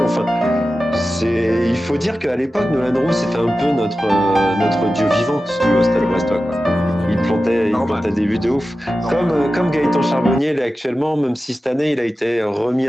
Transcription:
0.00 0.39 F3 medium
0.00 0.39 A#3 medium
0.00 0.39 D4 medium
0.00 0.29 D5 medium
0.27 0.42 F5 medium
0.41 0.93 D#2 medium
0.41 0.91 G3 soft
0.41 0.91 C4 soft
0.41 0.91 G4 soft
0.41 0.81 D#5 loud
0.80 0.91 D5 medium
0.93 1.47 F2 medium
0.93 1.48 D5 medium
1.48 2.54 A3 soft
1.48 2.54 C4 soft
1.48 2.54 F4 soft
1.48 2.04 C5 medium
2.57 3.09 A#1 medium
2.57 2.96 D5 medium
2.94 3.09 C5 medium
3.08 4.08 F3 soft
3.08 4.08 A#3 soft
3.08 4.09 F4 soft
3.08 3.49 D5 medium
3.47 3.58 F5 medium
3.59 3.98 F5 medium
3.98 4.11 G5 medium
4.10 4.60 A1 medium
4.10 4.35 A5 loud
4.35 4.61 G5 loud
4.60 5.57 F3 soft
4.60 5.57 C4 medium
4.60 5.58 D#4 medium
4.60 5.00 F5 medium
4.98 5.12 D#5 medium
5.11 5.48 D5 loud
5.49 5.59 C5 medium
5.60 6.11 A#1 medium
5.60 6.08 F3 soft
5.60 6.09 A#3 medium
5.60 6.09 D4 medium
5.60 5.98 C5 loud
5.98 6.12 A#4 medium
6.11 6.65 D#2 medium
6.11 6.62 G3 soft
6.11 6.62 C4 soft
6.11 6.63 D#4 soft
6.11 6.52 C5 medium
6.52 6.66 D#5 medium
6.65 7.18 F2 medium
6.65 7.15 F3 soft
6.65 7.16 A3 soft
6.65 7.16 D#4 soft
6.65 7.05 D5 medium
7.03 7.16 C5 medium
7.17 7.59 A#2 soft
7.17 7.65 A#3 soft
7.17 7.65 D4 soft
7.17 7.76 C5 medium
7.74 8.18 F2 soft
7.74 8.34 A#4 soft
8.34 8.72 A#1 soft
8.87 9.33 A#1 medium
8.87 9.25 F5 medium
9.11 9.49 D5 medium
9.34 9.79 A#3 medium
9.34 9.78 D4 medium
9.34 9.73 F4 medium
9.60 9.96 D5 medium
9.83 10.22 F3 medium
9.83 10.22 A#3 medium
9.83 10.22 D4 medium
9.83 10.18 A#5 medium
10.04 10.25 D5 medium
10.25 10.38 D2 medium
10.25 10.38 F5 medium

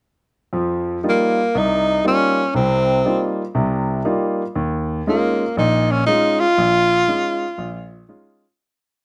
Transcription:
0.53 0.97 F2 medium
0.53 0.97 F3 medium
1.04 1.39 G3 soft
1.04 1.39 A#3 soft
1.04 1.39 D#4 soft
1.04 1.39 F4 soft
1.09 1.60 A#3 medium
1.55 1.98 C2 medium
1.55 2.07 D#4 medium
2.04 2.40 G3 soft
2.04 2.40 A#3 soft
2.04 2.53 C#4 medium
2.04 2.40 D#4 soft
2.04 2.40 F4 medium
2.54 2.99 C2 medium
2.54 2.99 C3 medium
2.54 3.36 C4 medium
3.05 3.41 G3 soft
3.05 3.41 A#3 soft
3.05 3.41 D#4 soft
3.05 3.41 F4 medium
3.55 3.99 C2 medium
3.55 3.99 C3 medium
4.05 4.41 G3 medium
4.05 4.41 A#3 soft
4.05 4.41 D#4 soft
4.05 4.41 F4 medium
4.55 5.00 D#2 medium
5.07 5.43 G#3 soft
5.07 5.55 A#3 medium
5.07 5.43 C#4 soft
5.07 5.43 D#4 soft
5.07 5.43 F4 medium
5.57 6.01 A#1 medium
5.57 6.01 A#2 medium
5.57 5.93 D#4 medium
5.91 6.06 C#4 medium
6.06 6.43 G#3 medium
6.06 6.43 C#4 soft
6.06 6.41 D#4 medium
6.06 6.43 D#4 soft
6.06 6.44 F4 medium
6.40 8.08 F4 loud
6.58 7.02 A#1 medium
7.08 7.43 G#3 soft
7.08 7.44 C#4 soft
7.08 7.44 D#4 soft
7.08 7.44 F4 medium
7.58 8.02 A#1 medium
8.09 8.44 G#3 soft
8.09 8.44 C#4 soft
8.09 8.44 D#4 soft
8.09 8.44 F4 medium

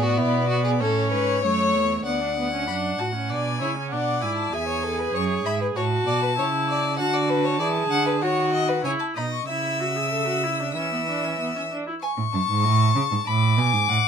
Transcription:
0.00 0.20 A2 medium
0.00 0.82 B3 medium
0.00 0.19 F#4 medium
0.00 0.81 D5 medium
0.17 0.82 B2 medium
0.17 0.48 E4 medium
0.48 0.63 F#4 medium
0.64 0.70 G#4 medium
0.80 1.14 A2 medium
0.80 1.43 C#4 medium
0.80 1.10 A4 medium
0.80 2.05 C#5 medium
1.11 1.45 G#2 medium
1.11 1.42 B4 medium
1.42 1.76 F#2 medium
1.42 2.05 A3 medium
1.42 2.04 C#5 medium
1.74 2.05 E2 medium
2.05 2.69 D2 medium
2.05 2.20 B3 medium
2.05 2.64 D5 medium
2.05 3.32 F#5 medium
2.22 2.28 D4 medium
2.37 2.52 B3 medium
2.53 2.68 C#4 medium
2.67 2.99 F#2 medium
2.67 3.01 D4 medium
2.67 2.75 B5 medium
2.98 3.32 A2 medium
2.98 3.14 F#4 medium
2.98 3.06 A5 medium
3.15 3.32 C#4 medium
3.30 3.62 B2 medium
3.30 3.61 D4 medium
3.30 3.60 D5 medium
3.30 3.90 G#5 medium
3.61 3.94 C#3 medium
3.61 3.76 E4 medium
3.61 3.69 C#5 medium
3.77 3.94 C#4 medium
3.91 4.24 B2 medium
3.91 4.22 D4 medium
3.91 4.55 D5 medium
3.91 4.23 F#5 medium
4.22 4.53 G#2 medium
4.22 4.54 E4 medium
4.22 4.36 G#5 medium
4.37 4.54 A5 medium
4.53 5.13 E2 medium
4.53 5.78 G#4 medium
4.53 4.67 E5 medium
4.53 5.14 G#5 medium
4.68 4.85 C#5 medium
4.83 5.00 A4 medium
4.99 5.16 B4 medium
5.14 5.44 F#2 medium
5.14 5.47 C#5 medium
5.14 5.24 C#6 medium
5.45 5.75 G#2 medium
5.45 5.60 E5 medium
5.45 5.54 B5 medium
5.61 5.67 B4 medium
5.76 6.06 A2 medium
5.76 6.37 F#4 medium
5.76 5.84 C#5 medium
5.76 6.97 A5 medium
6.07 6.40 B2 medium
6.07 6.22 D5 medium
6.23 6.29 B4 medium
6.38 7.01 C#3 medium
6.38 6.98 E4 medium
6.38 6.46 C#5 medium
6.68 6.98 D5 medium
6.98 7.61 D3 medium
6.98 7.60 F#4 medium
6.98 7.15 F#5 medium
6.98 8.23 A5 medium
7.14 7.31 D5 medium
7.29 7.46 B4 medium
7.44 7.59 C#5 medium
7.59 7.90 E3 medium
7.59 8.24 G#4 medium
7.59 7.67 D5 medium
7.90 8.23 D3 medium
7.90 8.06 F#5 medium
8.07 8.13 B4 medium
8.22 8.84 D#3 medium
8.22 8.84 F#4 medium
8.22 8.52 C#5 medium
8.22 8.84 F#5 medium
8.53 8.70 D#5 medium
8.68 8.83 B4 medium
8.84 8.93 C#3 medium
8.84 9.15 E4 medium
8.84 8.92 C#5 medium
8.84 8.91 G#5 medium
8.99 9.06 A5 medium
9.15 9.47 B2 medium
9.15 9.24 D#4 medium
9.15 9.47 D#5 medium
9.15 9.23 B5 medium
9.32 9.48 C#6 medium
9.48 10.76 C#3 medium
9.48 9.82 E4 medium
9.48 10.73 E5 medium
9.48 10.73 E6 medium
9.80 9.98 F#4 medium
9.96 10.11 G#4 medium
10.12 10.27 A4 medium
10.28 10.45 F#4 medium
10.44 10.62 E4 medium
10.60 10.76 D4 medium
10.75 11.70 E3 medium
10.75 10.92 C#4 medium
10.75 11.69 E5 medium
10.75 11.68 E6 medium
10.92 10.98 B3 medium
11.08 11.26 D4 medium
11.24 11.39 C#4 medium
11.40 11.55 B3 medium
11.56 11.62 C#4 medium
11.72 11.87 D4 medium
11.87 11.93 E4 medium
12.02 12.10 G#5 medium
12.02 13.23 C#6 medium
12.18 12.24 A2 medium
12.33 12.40 F#2 medium
12.33 13.28 A5 medium
12.49 12.66 G#2 medium
12.64 12.95 A2 loud
12.96 13.02 C#3 medium
13.12 13.18 G#2 medium
13.27 13.59 A2 loud
13.27 13.60 B5 medium
13.27 14.08 D6 loud
13.57 13.75 B2 medium
13.57 13.90 G#5 medium
13.73 13.88 G#2 medium
13.88 13.97 A2 medium
13.88 14.08 F#5 medium

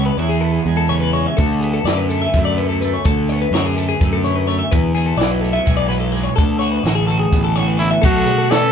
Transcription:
0.00 0.17 C#3 medium
0.00 0.44 B3 soft
0.06 0.18 B4 medium
0.17 0.58 E2 medium
0.17 1.34 E3 medium
0.17 1.35 E4 medium
0.17 0.30 C#5 medium
0.29 0.41 G#4 medium
0.41 0.90 B3 medium
0.41 0.52 A4 medium
0.52 0.77 G#4 medium
0.66 1.26 E2 medium
0.66 1.13 G#3 medium
0.77 0.89 A4 medium
0.89 1.34 C#3 medium
0.89 1.03 A3 medium
0.89 1.00 C#5 medium
1.00 1.38 B3 soft
1.00 1.13 B4 medium
1.13 1.35 G#3 medium
1.13 1.26 C#5 medium
1.26 1.38 E5 medium
1.37 1.78 D2 medium
1.37 2.58 D2 medium
1.37 1.61 A4 medium
1.37 kick medium
1.37 closed hi-hat medium
1.61 2.11 B3 medium
1.61 1.73 G#4 medium
1.61 closed hi-hat medium
1.74 1.85 A4 medium
1.84 2.25 F#2 medium
1.84 3.53 D3 medium
1.84 3.56 D4 medium
1.84 1.97 D5 medium
1.84 snare medium
1.84 closed hi-hat medium
1.97 2.09 B4 medium
2.09 2.24 A3 medium
2.09 2.21 A4 medium
2.09 closed hi-hat medium
2.22 2.58 B3 soft
2.22 2.45 E5 medium
2.33 2.94 F#2 medium
2.33 2.59 A3 soft
2.33 kick medium
2.33 snare soft
2.33 closed hi-hat medium
2.45 2.57 D5 medium
2.58 3.06 D2 medium
2.58 2.72 A3 soft
2.58 2.69 B4 medium
2.58 closed hi-hat soft
2.69 3.06 B3 soft
2.69 2.81 A4 medium
2.81 3.03 A3 medium
2.81 2.93 B4 medium
2.81 closed hi-hat medium
2.94 3.05 C#5 medium
3.04 3.45 D2 medium
3.04 4.25 D2 medium
3.04 3.29 A4 medium
3.04 kick loud
3.04 closed hi-hat medium
3.29 3.77 B3 medium
3.29 3.40 C#5 medium
3.29 closed hi-hat medium
3.42 3.53 B4 medium
3.51 3.92 F#2 medium
3.51 3.65 C#5 medium
3.51 snare medium
3.51 closed hi-hat medium
3.55 5.17 D3 medium
3.55 5.17 D4 medium
3.65 3.77 G#4 medium
3.77 4.27 B3 medium
3.77 3.88 A4 medium
3.77 closed hi-hat medium
3.89 4.12 G#4 medium
4.01 4.61 F#2 medium
4.01 4.47 A3 medium
4.01 kick medium
4.01 closed hi-hat medium
4.13 4.24 A4 medium
4.24 4.71 D2 medium
4.24 4.95 B3 medium
4.24 4.36 C#5 medium
4.24 closed hi-hat medium
4.36 4.47 B4 medium
4.47 4.69 A3 medium
4.47 4.58 C#5 medium
4.47 closed hi-hat medium
4.59 4.71 E5 medium
4.71 6.35 E2 medium
4.71 5.12 E2 medium
4.71 4.94 B4 medium
4.71 kick loud
4.71 closed hi-hat medium
4.95 5.41 B3 medium
4.95 5.06 G#4 medium
4.95 closed hi-hat medium
5.06 5.18 A4 medium
5.17 5.58 B1 medium
5.17 6.34 E3 medium
5.17 6.34 E4 medium
5.17 5.30 D5 medium
5.17 closed hi-hat medium
5.21 snare loud
5.30 5.41 B4 medium
5.41 5.53 A3 medium
5.41 5.54 A4 medium
5.41 closed hi-hat medium
5.53 5.89 B3 soft
5.53 5.76 E5 medium
5.66 6.27 B1 medium
5.66 6.12 G#3 medium
5.66 kick medium
5.66 snare soft
5.66 closed hi-hat medium
5.77 5.88 D5 medium
5.89 6.34 B2 medium
5.89 7.36 B3 medium
5.89 6.00 B4 medium
5.89 closed hi-hat medium
6.00 6.12 A4 medium
6.12 6.34 G#3 medium
6.12 6.24 B4 medium
6.17 closed hi-hat medium
6.24 6.35 C#5 medium
6.36 8.03 D2 medium
6.36 6.78 D2 medium
6.36 6.59 A4 medium
6.36 kick loud
6.36 closed hi-hat medium
6.59 6.85 F#4 medium
6.59 6.71 C#5 medium
6.59 closed hi-hat medium
6.71 6.83 B4 medium
6.83 7.24 A1 medium
6.83 6.95 C#5 medium
6.83 snare medium
6.83 closed hi-hat medium
6.87 8.71 D3 medium
6.87 7.10 F#4 medium
6.95 7.07 G#4 medium
7.07 7.57 F#4 medium
7.07 7.19 A4 medium
7.07 closed hi-hat medium
7.19 7.43 G#4 medium
7.32 7.92 A1 medium
7.32 7.81 B3 medium
7.32 kick medium
7.32 closed hi-hat medium
7.44 7.56 A4 medium
7.56 8.03 A2 medium
7.56 8.02 F#4 medium
7.56 7.67 C#5 medium
7.56 closed hi-hat soft
7.67 7.78 B4 medium
7.78 7.90 E4 medium
7.78 7.90 C#5 medium
7.78 snare soft
7.78 closed hi-hat medium
7.82 8.02 B3 medium
7.91 8.03 E5 medium
8.02 8.24 B1 medium
8.02 8.71 B2 medium
8.02 8.71 A3 soft
8.02 8.52 F#4 medium
8.02 8.26 A4 medium
8.02 kick loud
8.02 crash loud
8.26 8.71 D4 medium
8.26 8.38 G#4 medium
8.26 closed hi-hat medium
8.38 8.50 A4 medium
8.51 8.71 C#4 medium
8.51 8.71 A4 medium
8.51 8.62 D5 medium
8.51 snare loud
8.51 closed hi-hat medium
8.62 8.71 B4 medium

